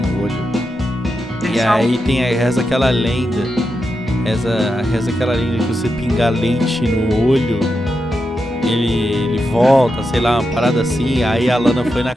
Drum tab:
HH |x-x-x-x---------|x-x-x-x-x-x-x-x-|x-x-x-x-x-x-x-x-|x-x-x-x-x-x-x-x-|
SD |----o---oo-oo-oo|----o-------o---|--o-o-------o---|----o-------o---|
T2 |----------------|----------------|----------------|----------------|
FT |----------------|----------------|----------------|----------------|
BD |o-----o-o-------|o-----o-o-----o-|o-o---o---o-----|o-----o-o-----o-|

HH |x-x-x-x-x-x-----|x-x-x-x-x-x-x-x-|
SD |--o-o-------o---|----o-------o---|
T2 |--------------o-|----------------|
FT |---------------o|----------------|
BD |o-o---o---o-----|o-----o-o-----o-|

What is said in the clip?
no olho. E aí tem a, reza aquela lenda. Reza, reza aquela lenda que você pingar leite no olho, ele, ele volta, sei lá, uma parada assim. Aí a Lana foi na